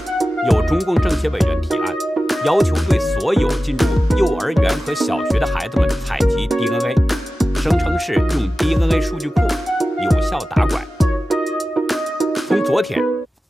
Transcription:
Already playing: synth pluck D#4 F4 F#4 A#4
0.06 soft synth lead F#5, closed hi-hat
0.20 synth pluck D#4 F4 F#4 A#4, closed hi-hat
0.36 soft synth lead F5
0.50 808-style bass D#2, synth pluck D#4 F4 F#4 A#4, soft synth lead D#5, kick, closed hi-hat
0.80 closed hi-hat
0.96 808-style bass C#2, synth pluck D#4 F4 F#4 A#4, soft synth lead D#5, kick
1.11 snare, closed hi-hat
1.40 808-style bass D#2, synth pluck D#4 F4 F#4 A#4, soft synth lead C#5, kick, closed hi-hat
1.70 synth pluck D#4 F4 F#4 A#4, soft synth lead D#5, closed hi-hat
1.87 closed hi-hat
2.00 closed hi-hat
2.16 synth pluck D#4 F4 F#4 A#4
2.30 soft synth lead D#5, snare, clap, closed hi-hat
2.46 closed hi-hat
2.60 808-style bass D#2, synth pluck D#4 F4 F#4 A#4, closed hi-hat
2.76 snare
2.90 808-style bass G#1, synth pluck B3 D#4 G#4 A#4, soft synth lead C#5, kick, closed hi-hat
3.20 closed hi-hat
3.36 808-style bass F#1, synth pluck B3 D#4 G#4 A#4, soft synth lead B4
3.50 snare, closed hi-hat
3.80 808-style bass G#1, synth pluck B3 D#4 G#4 A#4, soft synth lead A#4, snare, clap, closed hi-hat
3.96 kick
4.10 synth pluck B3 D#4 G#4 A#4, soft synth lead B4, kick, closed hi-hat
4.27 closed hi-hat
4.40 closed hi-hat
4.56 synth pluck B3 D#4 G#4 A#4, soft synth lead C#5, kick
4.70 snare, clap, closed hi-hat
4.86 soft synth lead D#5, closed hi-hat
5.00 synth pluck B3 D#4 G#4 A#4, closed hi-hat
5.17 soft synth lead D#5
5.30 808-style bass F#1, synth pluck A#3 C#4 F#4 A#4, soft synth lead C#5, kick, closed hi-hat
5.46 closed hi-hat
5.60 closed hi-hat
5.76 808-style bass F1, synth pluck A#3 C#4 F#4 A#4, soft synth lead C#5, kick
5.91 cross-stick, snare, closed hi-hat
6.06 closed hi-hat
6.20 808-style bass F#1, synth pluck A#3 C#4 F#4 A#4, soft synth lead A#4, kick, closed hi-hat
6.50 synth pluck A#3 C#4 F#4 A#4, soft synth lead C#5, closed hi-hat
6.67 closed hi-hat
6.80 closed hi-hat
6.96 synth pluck A#3 C#4 F#4 A#4, kick
7.11 cross-stick, snare, clap, closed hi-hat
7.26 closed hi-hat
7.40 808-style bass F#1, synth pluck A#3 C#4 F#4 A#4, closed hi-hat
7.56 snare
7.70 808-style bass D#2, synth pluck D#4 F4 F#4 A#4, soft synth lead F5, kick, closed hi-hat
8.00 closed hi-hat
8.16 808-style bass A#1, synth pluck D#4 F4 F#4 A#4, soft synth lead D#5
8.30 snare, closed hi-hat
8.60 808-style bass A#1, synth pluck D#4 F4 F#4 A#4, soft synth lead C#5, snare, clap, closed hi-hat
8.76 kick
8.90 synth pluck D#4 F4 F#4 A#4, soft synth lead D#5, kick, closed hi-hat
9.07 closed hi-hat
9.20 closed hi-hat
9.36 synth pluck D#4 F4 F#4 A#4, soft synth lead F5, kick
9.51 snare, clap, closed hi-hat
9.66 soft synth lead F#5, closed hi-hat
9.80 synth pluck D#4 F4 F#4 A#4, closed hi-hat
9.96 soft synth lead F5
10.10 synth pluck D#4 F4 F#4 A#4, soft synth lead D#5, kick, closed hi-hat
10.40 closed hi-hat
10.56 synth pluck D#4 F4 F#4 A#4, soft synth lead D#5, kick
10.71 snare, closed hi-hat
11.00 synth pluck D#4 F4 F#4 A#4, soft synth lead C#5, kick, closed hi-hat
11.30 synth pluck D#4 F4 F#4 A#4, soft synth lead D#5, closed hi-hat
11.47 closed hi-hat
11.60 closed hi-hat
11.76 synth pluck D#4 F4 F#4 A#4
11.90 soft synth lead D#5, snare, clap, closed hi-hat
12.06 closed hi-hat
12.20 synth pluck D#4 F4 F#4 A#4, closed hi-hat
12.36 snare
12.50 synth pluck B3 D#4 G#4 A#4, soft synth lead C#5
12.96 synth pluck B3 D#4 G#4 A#4, soft synth lead B4

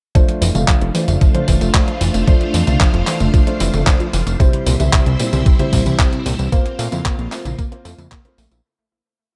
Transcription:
0.15 synth arpeggio sound F3, grand piano A3 D4 F4 C5, string machine A3 D4 F4 C5 F5, kick, closed hi-hat, tambourine
0.28 synth arpeggio sound F3, closed hi-hat
0.41 analog synth bass F1, synth arpeggio sound E3, open hi-hat, tambourine
0.55 analog synth bass F1, synth arpeggio sound A3, grand piano A3 D4 F4 F5, closed hi-hat, high tom, tambourine
0.68 synth arpeggio sound F3, kick, clap, closed hi-hat
0.81 analog synth bass F1, synth arpeggio sound F3, closed hi-hat
0.95 synth arpeggio sound E3, grand piano A3 D4 F4 C5, open hi-hat, tambourine
1.08 analog synth bass F1, synth arpeggio sound A3, closed hi-hat, high tom, tambourine
1.21 synth arpeggio sound F3, kick, closed hi-hat, tambourine
1.34 synth arpeggio sound F3, grand piano A3 D4 F4 C5, closed hi-hat, high tom
1.48 analog synth bass F1, synth arpeggio sound E3, kick, open hi-hat, tambourine
1.61 analog synth bass F1, synth arpeggio sound A3, closed hi-hat, tambourine
1.74 synth arpeggio sound F3, grand piano A3 D4 F4 C5, kick, clap, closed hi-hat, tambourine
1.88 synth arpeggio sound F3, closed hi-hat
2.01 analog synth bass F1, synth arpeggio sound E3, open hi-hat, tambourine
2.14 analog synth bass F1, synth arpeggio sound A3, closed hi-hat, tambourine
2.27 synth arpeggio sound F3, grand piano A3 D4 F4 C5, kick, closed hi-hat, tambourine
2.41 synth arpeggio sound F3, closed hi-hat
2.54 analog synth bass F2, synth arpeggio sound E3, open hi-hat, tambourine
2.67 analog synth bass C2, synth arpeggio sound A3, grand piano A3 D4 F4 F5, closed hi-hat, high tom, tambourine
2.80 synth arpeggio sound F3, kick, clap, closed hi-hat, tambourine
2.94 analog synth bass F1, synth arpeggio sound F3, closed hi-hat
3.07 synth arpeggio sound E3, grand piano A3 D4 F4 C5, clap, open hi-hat, tambourine
3.20 analog synth bass F1, synth arpeggio sound A3, closed hi-hat, high tom, tambourine
3.34 synth arpeggio sound F3, kick, closed hi-hat, tambourine
3.47 synth arpeggio sound F3, grand piano A3 D4 F4 C5, closed hi-hat
3.60 analog synth bass F1, synth arpeggio sound E3, open hi-hat, tambourine
3.73 analog synth bass F1, synth arpeggio sound A3, closed hi-hat, high tom, tambourine
3.87 synth arpeggio sound F3, grand piano A3 D4 F4 C5, kick, clap, closed hi-hat, tambourine
4.00 synth arpeggio sound F3, closed hi-hat
4.13 analog synth bass F1, synth arpeggio sound E3, open hi-hat, tambourine
4.27 analog synth bass F1, synth arpeggio sound A3, closed hi-hat, tambourine
4.40 synth arpeggio sound C3, grand piano G3 C4 E4 C5, string machine G3 C4 E4 C5 E5, kick, closed hi-hat, tambourine
4.53 synth arpeggio sound C3, closed hi-hat
4.66 analog synth bass C2, synth arpeggio sound A#2, open hi-hat, tambourine
4.80 analog synth bass C2, synth arpeggio sound E3, grand piano G3 C4 E4 E5, closed hi-hat, high tom, tambourine
4.93 synth arpeggio sound C3, kick, clap, closed hi-hat, tambourine
5.06 analog synth bass C2, synth arpeggio sound C3, closed hi-hat
5.19 synth arpeggio sound A#2, grand piano G3 C4 E4 C5, open hi-hat, tambourine
5.33 analog synth bass C2, synth arpeggio sound E3, closed hi-hat, high tom, tambourine
5.46 synth arpeggio sound C3, kick, closed hi-hat, tambourine
5.59 synth arpeggio sound C3, grand piano G3 C4 E4 C5, closed hi-hat, high tom
5.73 analog synth bass C2, synth arpeggio sound A#2, kick, open hi-hat, tambourine
5.86 analog synth bass C2, synth arpeggio sound E3, closed hi-hat, tambourine
5.99 synth arpeggio sound C3, grand piano G3 C4 E4 C5, kick, clap, closed hi-hat, tambourine
6.12 synth arpeggio sound C3, closed hi-hat
6.26 analog synth bass C2, synth arpeggio sound A#2, open hi-hat, tambourine
6.39 analog synth bass C2, synth arpeggio sound E3, closed hi-hat, tambourine
6.52 synth arpeggio sound A#3, string machine A#3 F4 F5, grand piano A#3 C4 F4 C5, kick, closed hi-hat, tambourine
6.66 synth arpeggio sound A#3, closed hi-hat
6.79 analog synth bass A#2, synth arpeggio sound A3, open hi-hat, tambourine
6.92 analog synth bass F2, grand piano A#3 C4 F4 F5, synth arpeggio sound E4, closed hi-hat, high tom, tambourine
7.05 synth arpeggio sound A#3, kick, clap, closed hi-hat, tambourine
7.19 analog synth bass A#1, synth arpeggio sound A#3, closed hi-hat
7.32 synth arpeggio sound A3, grand piano A#3 C4 F4 C5, clap, open hi-hat, tambourine
7.45 analog synth bass A#1, synth arpeggio sound E4, closed hi-hat, high tom, tambourine
7.59 synth arpeggio sound A#3, kick, closed hi-hat, tambourine
7.72 synth arpeggio sound A#3, grand piano A#3 C4 F4 C5, closed hi-hat
7.85 analog synth bass F2, synth arpeggio sound A3, grand piano A#3 C4 F4 C5, open hi-hat, tambourine
7.98 analog synth bass F2, synth arpeggio sound E4, closed hi-hat, high tom, tambourine
8.12 synth arpeggio sound A#3, kick, clap, closed hi-hat, tambourine
8.25 synth arpeggio sound A#3, grand piano A#3 C4 F4 C5, closed hi-hat
8.38 analog synth bass A#1, synth arpeggio sound A3, open hi-hat, tambourine
8.51 analog synth bass A#1, synth arpeggio sound E4, closed hi-hat, tambourine

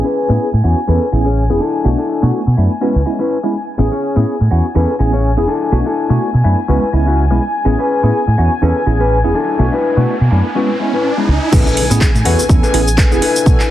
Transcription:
Already playing: string section G#5
0.04 clean electric guitar C#4 G#4 B4
0.29 fingered electric bass A2, tine electric piano B3 C#4 E4 G#4
0.53 fingered electric bass A2
0.64 fingered electric bass E2, tine electric piano B3 C#4 E4 F#4
0.87 fingered electric bass E2, tine electric piano B3 C#4 E4 A4, clean electric guitar C#4 G#4 B4
1.12 fingered electric bass A1, tine electric piano B3 C#4 E4 G#4
1.25 clean electric guitar C#4 G#4 C#5
1.50 fingered electric bass E1, tine electric piano B3 C#4 E4 G#4
1.60 clean electric guitar D4 E4 A4
1.84 fingered electric bass B1, tine electric piano A3 B3 D4 F#4
1.98 clean electric guitar D4 E4 A4
2.22 fingered electric bass B2, tine electric piano A3 B3 D4 F#4
2.47 fingered electric bass B2
2.57 fingered electric bass F#2, tine electric piano A3 B3 D4 E4
2.81 tine electric piano G#3 B3 C#4 F#4, clean electric guitar C#4 E4 B4
2.95 fingered electric bass C#2
3.06 tine electric piano G#3 B3 C#4 E4
3.19 clean electric guitar C#4 E4 B4
3.43 tine electric piano G#3 B3 C#4 E4
3.54 muted clean electric guitar stroke
3.78 fingered electric bass A1, tine electric piano B3 C#4 E4 G#4, string section G#5, muted clean electric guitar stroke
3.91 clean electric guitar C#4 G#4 C#5
4.16 fingered electric bass A2, tine electric piano B3 C#4 E4 G#4
4.41 fingered electric bass A2
4.51 fingered electric bass E2, tine electric piano B3 C#4 E4 F#4
4.75 fingered electric bass E2, tine electric piano B3 C#4 E4 A4, clean electric guitar C#4 G#4 B4
4.99 fingered electric bass A1, tine electric piano B3 C#4 E4 G#4
5.13 clean electric guitar C#4 G#4 C#5
5.37 fingered electric bass E1, tine electric piano B3 C#4 E4 G#4
5.47 clean electric guitar D4 E4 A4
5.72 fingered electric bass B1, tine electric piano A3 B3 D4 F#4
5.85 clean electric guitar D4 E4 A4
6.09 fingered electric bass B2, tine electric piano A3 B3 D4 F#4
6.34 fingered electric bass B2
6.44 fingered electric bass F#2, tine electric piano A3 B3 D4 E4
6.68 fingered electric bass C#2, tine electric piano G#3 B3 C#4 F#4, clean electric guitar C#4 E4 B4
6.93 fingered electric bass C#2, tine electric piano G#3 B3 C#4 E4
7.06 clean electric guitar C#4 E4 F#4
7.30 fingered electric bass B1, tine electric piano G#3 B3 C#4 E4
7.41 muted clean electric guitar stroke
7.65 fingered electric bass A1, tine electric piano B3 C#4 E4 G#4, muted clean electric guitar stroke, riser
7.78 clean electric guitar C#4 G#4 B4
8.03 fingered electric bass A2, tine electric piano B3 C#4 E4 G#4
8.27 fingered electric bass A2
8.38 fingered electric bass E2, tine electric piano B3 C#4 E4 F#4
8.62 fingered electric bass E2, tine electric piano B3 C#4 E4 A4, clean electric guitar C#4 G#4 B4
8.86 fingered electric bass A1, tine electric piano B3 C#4 E4 G#4
9.00 clean electric guitar C#4 G#4 B4
9.24 fingered electric bass E1, tine electric piano B3 C#4 E4 G#4
9.34 clean electric guitar D4 E4 A4
9.59 fingered electric bass B1, tine electric piano A3 B3 D4 F#4
9.72 clean electric guitar D4 E4 B4
9.97 fingered electric bass B2, tine electric piano A3 B3 D4 F#4
10.21 fingered electric bass B2
10.31 fingered electric bass F#2, tine electric piano A3 B3 D4 E4
10.55 tine electric piano G#3 B3 C#4 F#4, clean electric guitar C#4 E4 B4
10.80 tine electric piano G#3 B3 C#4 E4
10.93 clean electric guitar C#4 E4 B4
11.18 tine electric piano G#3 B3 C#4 E4
11.28 fingered electric bass C#2, muted clean electric guitar stroke
11.52 fingered electric bass A1, tine electric piano B3 C#4 E4 G#4, clean electric guitar C#4 G#4 A4 B4, string section G#5, kick, crash, impact, cabasa
11.67 cabasa
11.77 open hi-hat
11.90 fingered electric bass A2, tine electric piano B3 C#4 E4 G#4, cabasa
12.01 kick, clap, cabasa
12.14 fingered electric bass A2, muted clean electric guitar stroke, cabasa
12.25 fingered electric bass E2, tine electric piano B3 C#4 E4 F#4, clean electric guitar C#4 G#4 A4 B4, open hi-hat
12.39 cabasa
12.49 fingered electric bass E2, tine electric piano B3 C#4 E4 A4, kick, cabasa
12.62 clean electric guitar C#4 G#4 A4 B4, cabasa
12.73 fingered electric bass A1, tine electric piano B3 C#4 E4 G#4, open hi-hat
12.88 cabasa
12.97 clean electric guitar C#4 G#4 A4 B4, kick, clap, cabasa
13.11 fingered electric bass E1, tine electric piano B3 C#4 E4 G#4, cabasa
13.21 clean electric guitar D4 E4 A4 B4, open hi-hat
13.36 cabasa
13.46 fingered electric bass B1, tine electric piano B3 D4 F#4 A4, kick, cabasa
13.60 clap, cabasa

